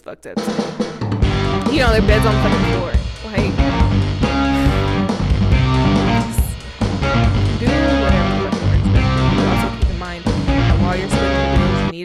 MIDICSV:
0, 0, Header, 1, 6, 480
1, 0, Start_track
1, 0, Key_signature, -2, "minor"
1, 0, Tempo, 430725
1, 1363, Time_signature, 4, 2, 24, 8
1, 13284, End_track
2, 0, Start_track
2, 0, Title_t, "Distorted electric guitar"
2, 0, Program_c, 0, 30
2, 1361, Note_on_c, 0, 43, 97
2, 1374, Note_on_c, 0, 55, 110
2, 1704, Note_off_c, 0, 43, 0
2, 1721, Note_off_c, 0, 55, 0
2, 1968, Note_on_c, 0, 43, 81
2, 2157, Note_off_c, 0, 43, 0
2, 2208, Note_on_c, 0, 43, 79
2, 2319, Note_on_c, 0, 48, 92
2, 2325, Note_off_c, 0, 43, 0
2, 2332, Note_on_c, 0, 60, 92
2, 2674, Note_off_c, 0, 48, 0
2, 2680, Note_off_c, 0, 60, 0
2, 2684, Note_on_c, 0, 43, 87
2, 2696, Note_on_c, 0, 55, 91
2, 2916, Note_off_c, 0, 43, 0
2, 2918, Note_on_c, 0, 46, 91
2, 2922, Note_off_c, 0, 55, 0
2, 2925, Note_on_c, 0, 58, 114
2, 3033, Note_off_c, 0, 46, 0
2, 3037, Note_off_c, 0, 58, 0
2, 3759, Note_on_c, 0, 43, 62
2, 3862, Note_off_c, 0, 43, 0
2, 3989, Note_on_c, 0, 49, 99
2, 4001, Note_on_c, 0, 61, 107
2, 4104, Note_off_c, 0, 49, 0
2, 4109, Note_on_c, 0, 46, 90
2, 4114, Note_off_c, 0, 61, 0
2, 4122, Note_on_c, 0, 58, 94
2, 4227, Note_on_c, 0, 43, 72
2, 4228, Note_off_c, 0, 46, 0
2, 4234, Note_off_c, 0, 58, 0
2, 4341, Note_off_c, 0, 43, 0
2, 4355, Note_on_c, 0, 43, 74
2, 4549, Note_off_c, 0, 43, 0
2, 4708, Note_on_c, 0, 49, 94
2, 4721, Note_on_c, 0, 61, 115
2, 5186, Note_off_c, 0, 49, 0
2, 5190, Note_on_c, 0, 43, 107
2, 5192, Note_off_c, 0, 61, 0
2, 5204, Note_on_c, 0, 55, 114
2, 5540, Note_off_c, 0, 43, 0
2, 5553, Note_off_c, 0, 55, 0
2, 5789, Note_on_c, 0, 43, 85
2, 5984, Note_off_c, 0, 43, 0
2, 6026, Note_on_c, 0, 43, 76
2, 6141, Note_on_c, 0, 48, 99
2, 6151, Note_off_c, 0, 43, 0
2, 6157, Note_on_c, 0, 60, 107
2, 6500, Note_off_c, 0, 48, 0
2, 6501, Note_on_c, 0, 43, 79
2, 6509, Note_off_c, 0, 60, 0
2, 6514, Note_on_c, 0, 55, 103
2, 6740, Note_off_c, 0, 43, 0
2, 6740, Note_on_c, 0, 46, 104
2, 6747, Note_off_c, 0, 55, 0
2, 6755, Note_on_c, 0, 58, 102
2, 6860, Note_off_c, 0, 46, 0
2, 6868, Note_off_c, 0, 58, 0
2, 7596, Note_on_c, 0, 43, 68
2, 7706, Note_off_c, 0, 43, 0
2, 7830, Note_on_c, 0, 49, 100
2, 7840, Note_on_c, 0, 61, 103
2, 7943, Note_off_c, 0, 49, 0
2, 7948, Note_off_c, 0, 61, 0
2, 7958, Note_on_c, 0, 46, 85
2, 7966, Note_on_c, 0, 58, 103
2, 8067, Note_off_c, 0, 46, 0
2, 8071, Note_off_c, 0, 58, 0
2, 8073, Note_on_c, 0, 43, 71
2, 8176, Note_off_c, 0, 43, 0
2, 8190, Note_on_c, 0, 43, 75
2, 8382, Note_off_c, 0, 43, 0
2, 8551, Note_on_c, 0, 49, 90
2, 8565, Note_on_c, 0, 61, 107
2, 9011, Note_on_c, 0, 43, 105
2, 9023, Note_off_c, 0, 49, 0
2, 9028, Note_on_c, 0, 55, 110
2, 9030, Note_off_c, 0, 61, 0
2, 9363, Note_off_c, 0, 43, 0
2, 9381, Note_off_c, 0, 55, 0
2, 9613, Note_on_c, 0, 43, 80
2, 9814, Note_off_c, 0, 43, 0
2, 9857, Note_on_c, 0, 43, 77
2, 9969, Note_on_c, 0, 48, 107
2, 9981, Note_on_c, 0, 60, 93
2, 9983, Note_off_c, 0, 43, 0
2, 10332, Note_off_c, 0, 48, 0
2, 10338, Note_off_c, 0, 60, 0
2, 10347, Note_on_c, 0, 43, 78
2, 10359, Note_on_c, 0, 55, 91
2, 10581, Note_off_c, 0, 43, 0
2, 10588, Note_off_c, 0, 55, 0
2, 10588, Note_on_c, 0, 46, 97
2, 10594, Note_on_c, 0, 58, 98
2, 10702, Note_off_c, 0, 46, 0
2, 10705, Note_off_c, 0, 58, 0
2, 11437, Note_on_c, 0, 43, 63
2, 11547, Note_off_c, 0, 43, 0
2, 11676, Note_on_c, 0, 49, 102
2, 11688, Note_on_c, 0, 61, 109
2, 11787, Note_off_c, 0, 49, 0
2, 11791, Note_on_c, 0, 46, 84
2, 11793, Note_off_c, 0, 61, 0
2, 11803, Note_on_c, 0, 58, 87
2, 11905, Note_off_c, 0, 46, 0
2, 11911, Note_off_c, 0, 58, 0
2, 11915, Note_on_c, 0, 43, 74
2, 12017, Note_off_c, 0, 43, 0
2, 12031, Note_on_c, 0, 43, 85
2, 12225, Note_off_c, 0, 43, 0
2, 12378, Note_on_c, 0, 49, 91
2, 12398, Note_on_c, 0, 61, 107
2, 12862, Note_off_c, 0, 49, 0
2, 12872, Note_off_c, 0, 61, 0
2, 12874, Note_on_c, 0, 43, 106
2, 12886, Note_on_c, 0, 55, 120
2, 13231, Note_off_c, 0, 43, 0
2, 13237, Note_off_c, 0, 55, 0
2, 13284, End_track
3, 0, Start_track
3, 0, Title_t, "Fingered electric bass"
3, 0, Program_c, 1, 33
3, 1360, Note_on_c, 1, 31, 93
3, 1696, Note_off_c, 1, 31, 0
3, 1955, Note_on_c, 1, 31, 70
3, 2182, Note_off_c, 1, 31, 0
3, 2197, Note_on_c, 1, 31, 74
3, 2311, Note_off_c, 1, 31, 0
3, 2322, Note_on_c, 1, 36, 84
3, 2657, Note_off_c, 1, 36, 0
3, 2684, Note_on_c, 1, 31, 96
3, 2906, Note_off_c, 1, 31, 0
3, 2919, Note_on_c, 1, 34, 101
3, 3032, Note_off_c, 1, 34, 0
3, 3756, Note_on_c, 1, 31, 84
3, 3864, Note_off_c, 1, 31, 0
3, 3996, Note_on_c, 1, 37, 104
3, 4100, Note_off_c, 1, 37, 0
3, 4107, Note_on_c, 1, 34, 95
3, 4225, Note_off_c, 1, 34, 0
3, 4240, Note_on_c, 1, 31, 70
3, 4327, Note_off_c, 1, 31, 0
3, 4333, Note_on_c, 1, 31, 85
3, 4569, Note_off_c, 1, 31, 0
3, 4689, Note_on_c, 1, 37, 104
3, 5149, Note_off_c, 1, 37, 0
3, 5192, Note_on_c, 1, 31, 96
3, 5529, Note_off_c, 1, 31, 0
3, 5794, Note_on_c, 1, 31, 83
3, 6018, Note_off_c, 1, 31, 0
3, 6036, Note_on_c, 1, 31, 77
3, 6142, Note_off_c, 1, 31, 0
3, 6148, Note_on_c, 1, 36, 92
3, 6486, Note_off_c, 1, 36, 0
3, 6512, Note_on_c, 1, 31, 92
3, 6736, Note_off_c, 1, 31, 0
3, 6743, Note_on_c, 1, 34, 100
3, 6850, Note_off_c, 1, 34, 0
3, 7590, Note_on_c, 1, 31, 83
3, 7685, Note_off_c, 1, 31, 0
3, 7814, Note_on_c, 1, 37, 93
3, 7925, Note_off_c, 1, 37, 0
3, 7932, Note_on_c, 1, 34, 87
3, 8052, Note_off_c, 1, 34, 0
3, 8070, Note_on_c, 1, 31, 74
3, 8170, Note_off_c, 1, 31, 0
3, 8177, Note_on_c, 1, 31, 84
3, 8406, Note_off_c, 1, 31, 0
3, 8534, Note_on_c, 1, 37, 100
3, 8988, Note_off_c, 1, 37, 0
3, 9018, Note_on_c, 1, 31, 100
3, 9358, Note_off_c, 1, 31, 0
3, 9624, Note_on_c, 1, 31, 80
3, 9846, Note_off_c, 1, 31, 0
3, 9853, Note_on_c, 1, 31, 71
3, 9972, Note_off_c, 1, 31, 0
3, 9981, Note_on_c, 1, 36, 89
3, 10320, Note_off_c, 1, 36, 0
3, 10338, Note_on_c, 1, 31, 94
3, 10567, Note_off_c, 1, 31, 0
3, 10586, Note_on_c, 1, 34, 100
3, 10700, Note_off_c, 1, 34, 0
3, 11446, Note_on_c, 1, 31, 86
3, 11551, Note_off_c, 1, 31, 0
3, 11685, Note_on_c, 1, 37, 101
3, 11788, Note_off_c, 1, 37, 0
3, 11795, Note_on_c, 1, 34, 98
3, 11906, Note_off_c, 1, 34, 0
3, 11924, Note_on_c, 1, 31, 79
3, 12023, Note_off_c, 1, 31, 0
3, 12030, Note_on_c, 1, 31, 80
3, 12256, Note_off_c, 1, 31, 0
3, 12395, Note_on_c, 1, 37, 96
3, 12844, Note_off_c, 1, 37, 0
3, 12881, Note_on_c, 1, 31, 98
3, 13216, Note_off_c, 1, 31, 0
3, 13284, End_track
4, 0, Start_track
4, 0, Title_t, "Muted distorted electric guitar strokes"
4, 1717, Note_on_c, 9, 29, 58
4, 1829, Note_off_c, 9, 29, 0
4, 3043, Note_on_c, 9, 29, 61
4, 3155, Note_off_c, 9, 29, 0
4, 3876, Note_on_c, 9, 29, 63
4, 3987, Note_off_c, 9, 29, 0
4, 5553, Note_on_c, 9, 29, 61
4, 5665, Note_off_c, 9, 29, 0
4, 6868, Note_on_c, 9, 29, 60
4, 6979, Note_off_c, 9, 29, 0
4, 7719, Note_on_c, 9, 29, 66
4, 7831, Note_off_c, 9, 29, 0
4, 9376, Note_on_c, 9, 29, 61
4, 9488, Note_off_c, 9, 29, 0
4, 10715, Note_on_c, 9, 29, 64
4, 10827, Note_off_c, 9, 29, 0
4, 11561, Note_on_c, 9, 29, 65
4, 11672, Note_off_c, 9, 29, 0
4, 13243, Note_on_c, 9, 29, 55
4, 13284, Note_off_c, 9, 29, 0
4, 13284, End_track
5, 0, Start_track
5, 0, Title_t, "Muted fingered electric bass strokes"
5, 1731, Note_on_c, 9, 29, 43
5, 1842, Note_off_c, 9, 29, 0
5, 3045, Note_on_c, 9, 29, 38
5, 3157, Note_off_c, 9, 29, 0
5, 3870, Note_on_c, 9, 29, 40
5, 3982, Note_off_c, 9, 29, 0
5, 5555, Note_on_c, 9, 29, 43
5, 5667, Note_off_c, 9, 29, 0
5, 6856, Note_on_c, 9, 29, 42
5, 6968, Note_off_c, 9, 29, 0
5, 7692, Note_on_c, 9, 29, 43
5, 7803, Note_off_c, 9, 29, 0
5, 9384, Note_on_c, 9, 29, 39
5, 9496, Note_off_c, 9, 29, 0
5, 10713, Note_on_c, 9, 29, 40
5, 10824, Note_off_c, 9, 29, 0
5, 11560, Note_on_c, 9, 29, 42
5, 11672, Note_off_c, 9, 29, 0
5, 13243, Note_on_c, 9, 29, 46
5, 13284, Note_off_c, 9, 29, 0
5, 13284, End_track
6, 0, Start_track
6, 0, Title_t, "Drums"
6, 408, Note_on_c, 9, 38, 67
6, 519, Note_off_c, 9, 38, 0
6, 528, Note_on_c, 9, 38, 71
6, 639, Note_off_c, 9, 38, 0
6, 651, Note_on_c, 9, 38, 97
6, 763, Note_off_c, 9, 38, 0
6, 888, Note_on_c, 9, 38, 89
6, 999, Note_off_c, 9, 38, 0
6, 1128, Note_on_c, 9, 45, 103
6, 1240, Note_off_c, 9, 45, 0
6, 1244, Note_on_c, 9, 45, 119
6, 1355, Note_off_c, 9, 45, 0
6, 1364, Note_on_c, 9, 36, 110
6, 1367, Note_on_c, 9, 49, 88
6, 1475, Note_off_c, 9, 36, 0
6, 1478, Note_off_c, 9, 49, 0
6, 1607, Note_on_c, 9, 49, 65
6, 1718, Note_off_c, 9, 49, 0
6, 1846, Note_on_c, 9, 49, 90
6, 1851, Note_on_c, 9, 38, 111
6, 1958, Note_off_c, 9, 49, 0
6, 1962, Note_off_c, 9, 38, 0
6, 2086, Note_on_c, 9, 36, 86
6, 2092, Note_on_c, 9, 49, 70
6, 2197, Note_off_c, 9, 36, 0
6, 2203, Note_off_c, 9, 49, 0
6, 2321, Note_on_c, 9, 49, 90
6, 2323, Note_on_c, 9, 36, 109
6, 2433, Note_off_c, 9, 49, 0
6, 2434, Note_off_c, 9, 36, 0
6, 2575, Note_on_c, 9, 49, 77
6, 2686, Note_off_c, 9, 49, 0
6, 2807, Note_on_c, 9, 49, 85
6, 2811, Note_on_c, 9, 38, 122
6, 2918, Note_off_c, 9, 49, 0
6, 2923, Note_off_c, 9, 38, 0
6, 3038, Note_on_c, 9, 49, 63
6, 3150, Note_off_c, 9, 49, 0
6, 3275, Note_on_c, 9, 49, 85
6, 3279, Note_on_c, 9, 36, 114
6, 3387, Note_off_c, 9, 49, 0
6, 3390, Note_off_c, 9, 36, 0
6, 3519, Note_on_c, 9, 49, 64
6, 3630, Note_off_c, 9, 49, 0
6, 3763, Note_on_c, 9, 49, 82
6, 3767, Note_on_c, 9, 38, 122
6, 3874, Note_off_c, 9, 49, 0
6, 3879, Note_off_c, 9, 38, 0
6, 4001, Note_on_c, 9, 36, 89
6, 4005, Note_on_c, 9, 49, 67
6, 4112, Note_off_c, 9, 36, 0
6, 4117, Note_off_c, 9, 49, 0
6, 4234, Note_on_c, 9, 49, 86
6, 4237, Note_on_c, 9, 36, 124
6, 4346, Note_off_c, 9, 49, 0
6, 4348, Note_off_c, 9, 36, 0
6, 4474, Note_on_c, 9, 49, 71
6, 4586, Note_off_c, 9, 49, 0
6, 4711, Note_on_c, 9, 49, 78
6, 4715, Note_on_c, 9, 38, 111
6, 4822, Note_off_c, 9, 49, 0
6, 4827, Note_off_c, 9, 38, 0
6, 4953, Note_on_c, 9, 49, 62
6, 5065, Note_off_c, 9, 49, 0
6, 5188, Note_on_c, 9, 49, 74
6, 5193, Note_on_c, 9, 36, 108
6, 5300, Note_off_c, 9, 49, 0
6, 5305, Note_off_c, 9, 36, 0
6, 5433, Note_on_c, 9, 49, 56
6, 5545, Note_off_c, 9, 49, 0
6, 5669, Note_on_c, 9, 49, 89
6, 5674, Note_on_c, 9, 38, 127
6, 5781, Note_off_c, 9, 49, 0
6, 5785, Note_off_c, 9, 38, 0
6, 5904, Note_on_c, 9, 49, 76
6, 5911, Note_on_c, 9, 36, 90
6, 6016, Note_off_c, 9, 49, 0
6, 6022, Note_off_c, 9, 36, 0
6, 6146, Note_on_c, 9, 49, 84
6, 6152, Note_on_c, 9, 36, 116
6, 6257, Note_off_c, 9, 49, 0
6, 6264, Note_off_c, 9, 36, 0
6, 6395, Note_on_c, 9, 49, 79
6, 6507, Note_off_c, 9, 49, 0
6, 6636, Note_on_c, 9, 49, 86
6, 6640, Note_on_c, 9, 38, 117
6, 6747, Note_off_c, 9, 49, 0
6, 6752, Note_off_c, 9, 38, 0
6, 6878, Note_on_c, 9, 49, 58
6, 6882, Note_on_c, 9, 38, 31
6, 6989, Note_off_c, 9, 49, 0
6, 6994, Note_off_c, 9, 38, 0
6, 7114, Note_on_c, 9, 36, 121
6, 7114, Note_on_c, 9, 49, 76
6, 7225, Note_off_c, 9, 36, 0
6, 7226, Note_off_c, 9, 49, 0
6, 7357, Note_on_c, 9, 49, 71
6, 7468, Note_off_c, 9, 49, 0
6, 7590, Note_on_c, 9, 49, 91
6, 7594, Note_on_c, 9, 38, 114
6, 7701, Note_off_c, 9, 49, 0
6, 7706, Note_off_c, 9, 38, 0
6, 7834, Note_on_c, 9, 49, 69
6, 7945, Note_off_c, 9, 49, 0
6, 8065, Note_on_c, 9, 49, 91
6, 8066, Note_on_c, 9, 36, 112
6, 8176, Note_off_c, 9, 49, 0
6, 8177, Note_off_c, 9, 36, 0
6, 8304, Note_on_c, 9, 49, 74
6, 8416, Note_off_c, 9, 49, 0
6, 8541, Note_on_c, 9, 49, 84
6, 8546, Note_on_c, 9, 38, 114
6, 8653, Note_off_c, 9, 49, 0
6, 8657, Note_off_c, 9, 38, 0
6, 8781, Note_on_c, 9, 49, 60
6, 8785, Note_on_c, 9, 38, 32
6, 8892, Note_off_c, 9, 49, 0
6, 8897, Note_off_c, 9, 38, 0
6, 9011, Note_on_c, 9, 49, 81
6, 9019, Note_on_c, 9, 36, 121
6, 9123, Note_off_c, 9, 49, 0
6, 9130, Note_off_c, 9, 36, 0
6, 9256, Note_on_c, 9, 49, 65
6, 9367, Note_off_c, 9, 49, 0
6, 9495, Note_on_c, 9, 49, 89
6, 9500, Note_on_c, 9, 38, 114
6, 9607, Note_off_c, 9, 49, 0
6, 9611, Note_off_c, 9, 38, 0
6, 9741, Note_on_c, 9, 36, 82
6, 9742, Note_on_c, 9, 49, 61
6, 9852, Note_off_c, 9, 36, 0
6, 9854, Note_off_c, 9, 49, 0
6, 9978, Note_on_c, 9, 49, 86
6, 9980, Note_on_c, 9, 36, 118
6, 10090, Note_off_c, 9, 49, 0
6, 10092, Note_off_c, 9, 36, 0
6, 10222, Note_on_c, 9, 49, 79
6, 10333, Note_off_c, 9, 49, 0
6, 10452, Note_on_c, 9, 49, 86
6, 10457, Note_on_c, 9, 38, 111
6, 10564, Note_off_c, 9, 49, 0
6, 10568, Note_off_c, 9, 38, 0
6, 10703, Note_on_c, 9, 49, 69
6, 10814, Note_off_c, 9, 49, 0
6, 10938, Note_on_c, 9, 49, 84
6, 10948, Note_on_c, 9, 36, 107
6, 11049, Note_off_c, 9, 49, 0
6, 11059, Note_off_c, 9, 36, 0
6, 11196, Note_on_c, 9, 49, 63
6, 11308, Note_off_c, 9, 49, 0
6, 11437, Note_on_c, 9, 49, 92
6, 11441, Note_on_c, 9, 38, 118
6, 11548, Note_off_c, 9, 49, 0
6, 11552, Note_off_c, 9, 38, 0
6, 11680, Note_on_c, 9, 36, 88
6, 11683, Note_on_c, 9, 49, 70
6, 11791, Note_off_c, 9, 36, 0
6, 11795, Note_off_c, 9, 49, 0
6, 11925, Note_on_c, 9, 36, 114
6, 11933, Note_on_c, 9, 49, 82
6, 12036, Note_off_c, 9, 36, 0
6, 12044, Note_off_c, 9, 49, 0
6, 12171, Note_on_c, 9, 49, 76
6, 12282, Note_off_c, 9, 49, 0
6, 12403, Note_on_c, 9, 49, 82
6, 12407, Note_on_c, 9, 38, 109
6, 12514, Note_off_c, 9, 49, 0
6, 12519, Note_off_c, 9, 38, 0
6, 12651, Note_on_c, 9, 49, 55
6, 12763, Note_off_c, 9, 49, 0
6, 12879, Note_on_c, 9, 49, 82
6, 12884, Note_on_c, 9, 36, 107
6, 12990, Note_off_c, 9, 49, 0
6, 12996, Note_off_c, 9, 36, 0
6, 13133, Note_on_c, 9, 49, 61
6, 13245, Note_off_c, 9, 49, 0
6, 13284, End_track
0, 0, End_of_file